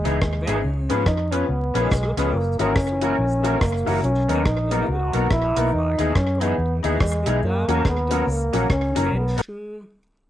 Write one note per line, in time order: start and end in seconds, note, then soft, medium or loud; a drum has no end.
0.00 0.17 E3 medium
0.00 0.49 G#3 medium
0.05 0.19 C#2 medium
0.05 0.18 B3 medium
0.05 0.17 D#4 medium
0.05 0.18 D#4 medium
0.05 0.18 E4 medium
0.05 0.18 G#4 loud
0.05 0.18 G#4 medium
0.05 closed hi-hat medium
0.21 0.44 D#2 medium
0.21 kick loud
0.21 cross-stick loud
0.46 0.62 G#1 medium
0.46 0.60 E3 medium
0.46 0.60 B3 medium
0.46 0.60 D#4 medium
0.46 0.60 E4 medium
0.46 0.60 G#4 medium
0.46 0.60 G#4 loud
0.46 closed hi-hat loud
0.65 0.86 C#2 loud
0.89 1.05 G#2 medium
0.89 1.02 F3 medium
0.89 1.02 B3 medium
0.89 1.02 C#4 medium
0.89 1.03 C#4 medium
0.89 1.03 F4 medium
0.89 1.03 G#4 medium
0.89 1.03 B4 loud
0.89 closed hi-hat medium
1.06 1.43 F2 medium
1.06 1.33 D#4 medium
1.06 kick loud
1.06 cross-stick loud
1.31 1.44 F3 medium
1.31 1.45 B3 medium
1.31 1.50 C#4 medium
1.31 1.45 C#4 medium
1.31 1.45 F4 medium
1.31 1.45 G#4 medium
1.31 1.45 B4 medium
1.31 closed hi-hat loud
1.49 1.71 C#2 medium
1.49 1.84 B3 medium
1.74 1.89 A#1 medium
1.74 1.87 F3 medium
1.74 1.88 B3 medium
1.74 1.87 C#4 medium
1.74 1.88 C#4 medium
1.74 1.87 F4 medium
1.74 1.88 G#4 loud
1.74 1.88 B4 loud
1.74 closed hi-hat medium
1.82 2.17 G#3 medium
1.91 2.14 B1 medium
1.91 kick loud
1.91 cross-stick loud
2.17 2.31 C#2 medium
2.17 2.30 F3 medium
2.17 2.35 G#3 medium
2.17 2.30 B3 medium
2.17 2.30 C#4 medium
2.17 2.30 F4 medium
2.17 2.30 G#4 medium
2.17 2.30 B4 medium
2.17 closed hi-hat loud
2.34 2.56 F#1 loud
2.34 2.59 A#3 medium
2.59 2.76 G#1 medium
2.59 2.72 E3 medium
2.59 2.73 A#3 medium
2.59 3.64 C#4 medium
2.59 2.73 C#4 medium
2.59 2.72 E4 medium
2.59 2.72 F#4 medium
2.59 2.73 F#4 medium
2.59 2.73 A#4 loud
2.59 closed hi-hat medium
2.76 3.12 F#1 medium
2.76 kick loud
2.76 cross-stick loud
3.01 3.15 E3 medium
3.01 3.15 A#3 medium
3.01 3.15 C#4 medium
3.01 3.15 E4 medium
3.01 3.15 F#4 medium
3.01 3.16 F#4 loud
3.01 3.15 A#4 medium
3.01 closed hi-hat loud
3.18 3.55 A#1 loud
3.43 3.57 E3 medium
3.43 3.57 A#3 medium
3.43 3.57 C#4 medium
3.43 3.56 E4 medium
3.43 3.57 F#4 medium
3.43 3.58 F#4 medium
3.43 3.57 A#4 loud
3.43 closed hi-hat medium
3.61 3.83 F#1 medium
3.61 4.02 A#3 medium
3.61 kick loud
3.61 cross-stick loud
3.86 4.01 F#1 medium
3.86 3.99 E3 medium
3.86 3.99 A#3 medium
3.86 4.00 C#4 medium
3.86 3.99 E4 medium
3.86 3.99 F#4 medium
3.86 4.00 F#4 medium
3.86 3.99 A#4 loud
3.86 open hi-hat medium
4.03 4.25 B1 loud
4.03 4.47 C#4 loud
4.03 hi-hat pedal medium
4.28 4.43 D#2 medium
4.28 4.41 F#3 medium
4.28 4.42 A#3 medium
4.28 4.41 B3 medium
4.28 4.42 D#4 medium
4.28 4.42 F#4 medium
4.28 4.42 A#4 medium
4.28 closed hi-hat medium
4.45 4.82 A#1 medium
4.45 4.91 D#4 medium
4.45 kick loud
4.45 cross-stick loud
4.71 4.84 F#3 medium
4.71 4.84 A#3 medium
4.71 4.84 B3 medium
4.71 4.84 D#4 medium
4.71 4.85 F#4 medium
4.71 4.84 A#4 medium
4.71 closed hi-hat loud
4.88 5.10 C#2 medium
4.88 5.31 F#4 loud
5.12 5.28 B1 medium
5.12 5.26 F#3 medium
5.12 5.26 A#3 medium
5.12 5.27 B3 medium
5.12 5.26 D#4 medium
5.12 5.27 D#4 medium
5.12 5.27 F#4 medium
5.12 5.27 A#4 loud
5.12 closed hi-hat medium
5.31 5.53 A#1 medium
5.31 5.74 E4 loud
5.31 kick loud
5.31 cross-stick loud
5.56 5.71 B1 medium
5.56 5.69 F#3 medium
5.56 5.69 A#3 medium
5.56 5.69 B3 medium
5.56 5.69 D#4 medium
5.56 5.69 F#4 medium
5.56 5.69 A#4 loud
5.56 closed hi-hat loud
5.73 5.95 E2 loud
5.73 6.14 D#4 loud
5.98 6.13 D#2 medium
5.98 6.11 E3 medium
5.98 6.12 B3 medium
5.98 6.11 D#4 medium
5.98 6.12 D#4 medium
5.98 6.11 E4 medium
5.98 6.12 G#4 loud
5.98 6.12 G#4 medium
5.98 closed hi-hat medium
6.15 6.52 F#2 medium
6.15 6.42 C#4 medium
6.15 kick loud
6.15 cross-stick loud
6.40 6.54 E3 medium
6.40 6.76 B3 loud
6.40 6.54 B3 medium
6.40 6.53 D#4 medium
6.40 6.54 D#4 medium
6.40 6.54 E4 medium
6.40 6.54 G#4 loud
6.40 6.55 G#4 medium
6.40 closed hi-hat loud
6.58 6.80 E2 medium
6.83 6.98 D#2 medium
6.83 6.96 E3 medium
6.83 6.96 B3 medium
6.83 6.96 D#4 medium
6.83 6.97 D#4 medium
6.83 6.96 E4 medium
6.83 6.96 G#4 loud
6.83 6.97 G#4 medium
6.83 closed hi-hat medium
7.00 7.23 E2 medium
7.00 7.47 G#3 medium
7.00 kick loud
7.00 cross-stick loud
7.26 7.40 B1 medium
7.26 7.39 E3 medium
7.26 7.39 B3 medium
7.26 7.39 D#4 medium
7.26 7.39 E4 medium
7.26 7.39 G#4 loud
7.26 7.39 G#4 medium
7.26 closed hi-hat loud
7.43 7.65 F#2 loud
7.43 7.86 A#3 medium
7.68 7.82 E2 medium
7.68 7.81 F#3 medium
7.68 7.81 A#3 medium
7.68 7.81 C#4 medium
7.68 7.81 F#4 medium
7.68 7.81 A#4 loud
7.68 closed hi-hat medium
7.85 8.21 D#2 medium
7.85 8.32 B3 medium
7.85 kick loud
7.85 cross-stick loud
8.10 8.23 F#3 medium
8.10 8.24 A#3 medium
8.10 8.23 C#4 medium
8.10 8.24 C#4 medium
8.10 8.23 F#4 medium
8.10 8.24 F#4 medium
8.10 8.24 A#4 medium
8.10 closed hi-hat loud
8.27 8.49 C#2 medium
8.27 8.71 A#3 medium
8.53 8.67 A#1 medium
8.53 8.65 F#3 medium
8.53 8.65 A#3 medium
8.53 8.65 C#4 medium
8.53 8.66 C#4 medium
8.53 8.66 F#4 medium
8.53 8.66 A#4 loud
8.53 closed hi-hat medium
8.70 8.92 C#2 medium
8.70 9.07 C#4 medium
8.70 kick loud
8.70 cross-stick loud
8.95 9.10 F#1 medium
8.95 9.08 F#3 medium
8.95 9.08 A#3 medium
8.95 9.08 C#4 medium
8.95 9.08 F#4 medium
8.95 9.09 F#4 medium
8.95 9.08 A#4 loud
8.95 closed hi-hat loud
9.07 9.16 C#4 medium
9.12 9.34 B1 loud
9.12 9.42 B3 medium
9.37 9.42 G#1 medium
9.37 9.42 F#3 medium
9.37 9.42 A#3 medium
9.37 9.42 B3 medium
9.37 9.42 D#4 medium
9.37 9.42 A#4 loud
9.37 closed hi-hat medium